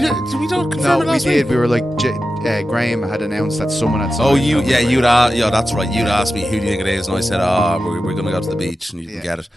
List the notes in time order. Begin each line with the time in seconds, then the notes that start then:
Already playing: D#2 A#4 C5 F5 A#5
0.10 G#2 C6
0.34 A#5
0.56 D#3 A#4
0.78 C5
1.02 A#4
1.25 C5
1.49 D#3 A#4
1.73 D#5
1.97 G#2 C6
2.22 A#5
2.44 D#4 A#4
2.69 C5
2.91 A#4
3.14 C5
3.39 D#3 A#4
3.62 D#5
3.86 D#2 A#5
4.10 F5
4.32 A#2 A#4
4.55 C5
4.78 A#4
5.02 C5
5.25 A#2 A#4
5.49 F5
5.71 D#2 A#5
5.95 F5
6.19 A#4
6.42 C5
6.66 A#4
6.89 C5
7.11 A#2 A#4
7.34 F5
7.57 G#2 C6
7.80 A#5
8.03 D#3 A#4
8.26 C5
8.47 A#4